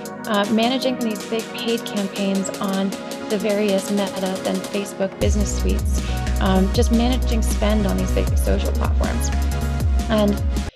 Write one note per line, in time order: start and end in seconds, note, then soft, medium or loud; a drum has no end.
0.00 2.13 D#3 medium
0.00 0.62 F#3 medium
0.00 0.62 A#3 medium
0.00 0.41 B3 loud
0.00 0.63 B3 medium
0.00 0.63 D#4 medium
0.00 0.41 F#4 medium
0.00 2.13 F#4 medium
0.00 0.42 A#4 medium
0.00 0.64 A#4 medium
0.00 2.13 A#4 medium
0.00 0.41 C#5 medium
0.00 0.41 F#5 loud
0.00 riser medium
0.05 closed hi-hat medium
0.25 closed hi-hat medium
0.34 closed hi-hat medium
0.44 0.57 G#3 medium
0.44 0.61 B3 medium
0.44 0.61 F#4 medium
0.44 0.58 G#4 medium
0.44 0.61 A#4 medium
0.44 0.61 C#5 medium
0.44 0.61 D#5 loud
0.44 snare medium
0.44 open hi-hat medium
0.62 0.88 F#3 medium
0.62 0.89 A#3 medium
0.62 0.89 B3 medium
0.62 0.77 D#4 medium
0.62 0.90 D#4 medium
0.62 0.89 F#4 medium
0.62 0.89 A#4 medium
0.62 0.90 A#4 medium
0.62 0.89 C#5 medium
0.62 0.77 D#5 loud
0.62 0.89 D#5 medium
0.62 snare medium
0.62 closed hi-hat medium
0.82 1.03 D#4 medium
0.82 1.03 D#5 loud
0.82 closed hi-hat medium
0.89 2.12 F#3 medium
0.89 2.13 B3 medium
0.89 1.47 B3 medium
0.89 2.14 D#4 medium
0.89 1.47 F#4 medium
0.89 1.47 A#4 medium
0.89 1.47 C#5 medium
0.89 1.47 D#5 medium
0.93 2.14 A#4 medium
1.01 closed hi-hat medium
1.11 1.38 B3 medium
1.11 1.38 B4 loud
1.11 closed hi-hat soft
1.15 closed hi-hat medium
1.20 snare medium
1.20 closed hi-hat medium
1.39 snare medium
1.39 closed hi-hat medium
1.49 1.94 B3 loud
1.49 1.94 F#4 medium
1.49 1.94 A#4 medium
1.49 1.94 C#5 medium
1.49 1.94 F#5 loud
1.58 closed hi-hat medium
1.68 snare medium
1.78 closed hi-hat medium
1.87 closed hi-hat medium
1.97 2.10 B3 medium
1.97 2.13 B3 loud
1.97 2.13 F#4 medium
1.97 2.13 A#4 medium
1.97 2.10 B4 medium
1.97 2.13 C#5 medium
1.97 2.13 D#5 loud
1.97 snare medium
1.97 open hi-hat medium
2.15 4.81 C#3 medium
2.15 2.41 F3 medium
2.15 2.42 G#3 medium
2.15 4.81 G#3 medium
2.15 2.42 B3 medium
2.15 2.42 C#4 medium
2.15 2.30 C#4 medium
2.15 2.43 C#4 medium
2.15 4.81 F4 medium
2.15 4.81 G#4 medium
2.15 2.42 G#4 medium
2.15 2.43 G#4 medium
2.15 2.42 B4 medium
2.15 2.30 C#5 medium
2.15 2.42 D#5 medium
2.15 2.42 F5 medium
2.15 snare medium
2.15 closed hi-hat medium
2.35 2.55 C#4 medium
2.35 2.55 C#5 medium
2.35 snare medium
2.35 closed hi-hat medium
2.42 2.90 F3 medium
2.42 2.90 G#3 medium
2.42 2.91 B3 medium
2.42 2.91 C#4 medium
2.42 2.91 G#4 medium
2.42 2.91 B4 medium
2.42 2.91 D#5 medium
2.42 2.91 F5 medium
2.46 2.92 G#4 medium
2.54 snare medium
2.54 closed hi-hat medium
2.63 2.91 A#3 medium
2.63 2.91 A#4 medium
2.63 closed hi-hat soft
2.68 closed hi-hat medium
2.73 snare medium
2.73 closed hi-hat medium
2.91 3.17 F3 medium
2.91 3.18 G#3 medium
2.91 3.19 B3 medium
2.91 3.06 C#4 medium
2.91 3.19 C#4 medium
2.91 3.19 G#4 medium
2.91 3.19 B4 medium
2.91 3.06 C#5 medium
2.91 3.19 D#5 medium
2.91 3.19 F5 medium
2.91 snare medium
2.91 closed hi-hat medium
3.11 3.32 C#4 medium
3.11 3.32 C#5 medium
3.11 snare medium
3.11 closed hi-hat medium
3.19 3.66 F3 medium
3.19 3.67 G#3 medium
3.19 3.67 B3 medium
3.19 3.67 C#4 medium
3.19 3.68 C#4 medium
3.19 3.67 G#4 medium
3.19 3.68 G#4 medium
3.19 3.67 B4 medium
3.19 3.67 D#5 medium
3.19 3.67 F5 medium
3.30 snare medium
3.30 closed hi-hat medium
3.40 3.67 A#3 medium
3.40 3.67 A#4 medium
3.40 closed hi-hat medium
3.49 snare medium
3.49 open hi-hat medium
3.68 3.94 F3 medium
3.68 3.95 G#3 medium
3.68 3.95 B3 medium
3.68 3.82 C#4 medium
3.68 3.95 C#4 medium
3.68 3.95 G#4 medium
3.68 3.96 G#4 medium
3.68 3.95 B4 medium
3.68 3.82 C#5 loud
3.68 3.95 D#5 medium
3.68 3.95 F5 medium
3.68 snare medium
3.68 closed hi-hat medium
3.78 snare medium
3.88 4.05 C#4 medium
3.88 4.05 C#5 medium
3.88 snare medium
3.88 closed hi-hat medium
3.95 4.04 F3 medium
3.95 4.05 G#3 medium
3.95 4.05 B3 medium
3.95 4.05 C#4 medium
3.95 4.06 C#4 medium
3.95 4.05 G#4 medium
3.95 4.05 B4 medium
3.95 4.05 D#5 medium
3.95 4.05 F5 medium
3.95 snare medium
3.99 4.06 G#4 medium
4.06 4.32 F3 medium
4.06 4.33 G#3 medium
4.06 4.33 B3 medium
4.06 4.21 C#4 medium
4.06 4.33 C#4 medium
4.06 4.34 C#4 medium
4.06 4.33 G#4 medium
4.06 4.34 G#4 medium
4.06 4.33 B4 medium
4.06 4.21 C#5 loud
4.06 4.33 D#5 medium
4.06 4.33 F5 medium
4.06 snare loud
4.06 closed hi-hat medium
4.16 snare medium
4.16 closed hi-hat soft
4.21 closed hi-hat medium
4.26 4.44 C#4 medium
4.26 4.44 C#5 loud
4.26 snare loud
4.26 closed hi-hat medium
4.34 4.43 F3 medium
4.34 4.43 G#3 medium
4.34 4.44 B3 medium
4.34 4.44 C#4 medium
4.34 4.44 G#4 medium
4.34 4.44 B4 medium
4.34 4.44 D#5 medium
4.34 4.44 F5 medium
4.34 snare medium
4.38 4.45 G#4 medium
4.44 4.62 F3 medium
4.44 4.62 G#3 medium
4.44 4.63 B3 medium
4.44 4.59 C#4 medium
4.44 4.63 C#4 medium
4.44 4.63 G#4 medium
4.44 4.63 G#4 loud
4.44 4.63 B4 medium
4.44 4.59 C#5 loud
4.44 4.63 D#5 medium
4.44 4.63 F5 medium
4.44 snare loud
4.44 closed hi-hat medium
4.55 snare medium
4.63 4.81 F3 medium
4.63 4.82 G#3 medium
4.63 4.82 B3 medium
4.63 4.78 C#4 medium
4.63 4.82 C#4 medium
4.63 4.82 G#4 medium
4.63 4.82 G#4 loud
4.63 4.82 B4 medium
4.63 4.78 C#5 medium
4.63 4.82 D#5 medium
4.63 4.82 F5 medium
4.63 snare loud
4.63 closed hi-hat medium
4.74 snare medium
5.02 high tom medium
5.12 mid tom medium
5.21 5.48 B1 loud
5.21 8.24 D#3 medium
5.21 8.24 F#3 medium
5.21 10.69 B3 medium
5.21 5.48 B3 medium
5.21 5.35 B3 medium
5.21 8.24 F#4 medium
5.21 5.48 F#4 medium
5.21 8.24 A#4 medium
5.21 5.48 A#4 medium
5.21 5.35 B4 loud
5.21 5.48 C#5 medium
5.21 5.48 D#5 medium
5.21 kick loud
5.21 closed hi-hat medium
5.21 crash loud
5.21 impact medium
5.40 5.61 B3 medium
5.40 5.61 B4 medium
5.40 closed hi-hat medium
5.50 6.06 B1 loud
5.50 6.05 B3 medium
5.50 6.05 F#4 medium
5.50 6.05 A#4 medium
5.50 6.05 C#5 medium
5.50 6.05 D#5 medium
5.60 closed hi-hat medium
5.69 5.97 G#3 medium
5.69 5.97 G#4 medium
5.69 closed hi-hat medium
5.79 kick medium
5.79 closed hi-hat medium
5.98 snare loud
5.98 closed hi-hat medium
6.07 6.25 B1 loud
6.07 6.25 B3 loud
6.07 6.25 F#4 medium
6.07 6.25 A#4 medium
6.07 6.25 C#5 medium
6.07 6.25 F#5 loud
6.17 closed hi-hat medium
6.27 6.44 B1 loud
6.27 6.40 B3 medium
6.27 6.40 F#4 medium
6.27 6.40 A#4 medium
6.27 6.40 C#5 medium
6.27 6.40 D#5 loud
6.27 snare medium
6.36 closed hi-hat medium
6.46 6.53 B1 loud
6.46 6.53 B3 loud
6.46 6.53 F#4 medium
6.46 6.53 A#4 medium
6.46 6.53 C#5 medium
6.46 6.53 D#5 loud
6.46 closed hi-hat medium
6.55 6.72 B1 loud
6.55 6.69 G#3 medium
6.55 6.72 B3 medium
6.55 6.72 F#4 medium
6.55 6.69 G#4 medium
6.55 6.72 A#4 medium
6.55 6.72 C#5 medium
6.55 6.72 D#5 loud
6.55 open hi-hat medium
6.74 7.01 B1 loud
6.74 7.01 B3 medium
6.74 6.88 D#4 medium
6.74 7.01 F#4 medium
6.74 7.01 A#4 medium
6.74 7.01 C#5 medium
6.74 6.88 D#5 loud
6.74 7.01 D#5 medium
6.74 kick loud
6.74 closed hi-hat medium
6.93 7.14 D#4 medium
6.93 7.14 D#5 medium
6.93 snare medium
6.93 closed hi-hat medium
7.03 7.58 B1 loud
7.03 7.58 B3 medium
7.03 7.58 F#4 medium
7.03 7.58 A#4 medium
7.03 7.58 C#5 medium
7.03 7.58 D#5 medium
7.13 closed hi-hat medium
7.22 7.50 B3 medium
7.22 7.50 B4 medium
7.22 closed hi-hat medium
7.32 closed hi-hat medium
7.51 snare loud
7.51 closed hi-hat medium
7.60 7.78 B1 loud
7.60 7.78 B3 loud
7.60 7.78 F#4 medium
7.60 7.78 A#4 medium
7.60 7.78 C#5 medium
7.60 7.78 F#5 loud
7.70 closed hi-hat medium
7.79 7.97 B1 loud
7.79 7.93 B3 medium
7.79 7.93 F#4 medium
7.79 7.93 A#4 medium
7.79 7.93 C#5 medium
7.79 7.93 D#5 loud
7.89 closed hi-hat medium
7.98 8.06 B1 medium
7.98 8.06 B3 loud
7.98 8.06 F#4 medium
7.98 8.06 A#4 medium
7.98 8.06 C#5 medium
7.98 8.06 D#5 loud
7.98 closed hi-hat medium
8.08 8.29 B1 loud
8.08 8.22 B3 medium
8.08 8.25 B3 medium
8.08 8.25 F#4 medium
8.08 8.25 A#4 medium
8.08 8.22 B4 medium
8.08 8.25 C#5 medium
8.08 8.25 D#5 loud
8.08 open hi-hat medium
8.27 8.54 C#2 loud
8.27 10.69 C#3 medium
8.27 10.69 F3 medium
8.27 10.69 G#3 medium
8.27 8.54 C#4 medium
8.27 8.41 C#4 medium
8.27 10.69 F4 medium
8.27 8.54 G#4 medium
8.27 8.54 B4 medium
8.27 8.41 C#5 loud
8.27 8.54 D#5 medium
8.27 8.54 F5 medium
8.27 kick loud
8.27 closed hi-hat medium
8.46 8.67 C#4 medium
8.46 8.67 C#5 medium
8.46 closed hi-hat medium
8.56 9.11 C#2 loud
8.56 9.11 C#4 medium
8.56 9.11 G#4 medium
8.56 9.11 B4 medium
8.56 9.11 D#5 medium
8.56 9.11 F5 medium
8.65 closed hi-hat medium
8.75 9.03 A#3 medium
8.75 9.03 A#4 loud
8.75 closed hi-hat medium
8.84 kick medium
8.84 closed hi-hat medium
9.04 snare loud
9.04 closed hi-hat medium
9.13 9.30 C#2 medium
9.13 9.30 C#4 medium
9.13 9.30 G#4 medium
9.13 9.30 B4 medium
9.13 9.30 D#5 medium
9.13 9.30 G#5 loud
9.23 closed hi-hat medium
9.32 9.50 C#2 medium
9.32 9.46 C#4 loud
9.32 9.46 G#4 medium
9.32 9.46 B4 medium
9.32 9.46 D#5 medium
9.32 9.46 F5 loud
9.32 snare medium
9.42 closed hi-hat medium
9.51 9.59 C#2 medium
9.51 9.59 C#4 medium
9.51 9.59 G#4 medium
9.51 9.59 B4 medium
9.51 9.59 D#5 medium
9.51 9.59 F5 loud
9.51 closed hi-hat medium
9.61 9.78 C#2 loud
9.61 9.75 A#3 medium
9.61 9.78 C#4 medium
9.61 9.78 G#4 medium
9.61 9.75 A#4 medium
9.61 9.78 B4 medium
9.61 9.78 D#5 medium
9.61 9.78 F5 loud
9.61 open hi-hat medium
9.80 10.07 C#2 loud
9.80 10.07 C#4 medium
9.80 9.94 F4 medium
9.80 10.07 G#4 medium
9.80 10.07 B4 medium
9.80 10.07 D#5 medium
9.80 10.06 F5 medium
9.80 10.07 F5 medium
9.80 9.94 F5 loud
9.80 kick loud
9.80 closed hi-hat medium
9.99 10.20 F4 medium
9.99 10.20 F5 loud
9.99 snare medium
9.99 closed hi-hat medium
10.09 10.64 C#2 loud
10.09 10.64 C#4 medium
10.09 10.64 G#4 medium
10.09 10.64 B4 medium
10.09 10.64 D#5 medium
10.09 10.64 F5 medium
10.18 closed hi-hat medium
10.28 10.55 C#4 medium
10.28 10.55 C#5 loud
10.28 closed hi-hat medium
10.37 kick medium
10.37 closed hi-hat medium
10.57 snare loud
10.57 closed hi-hat medium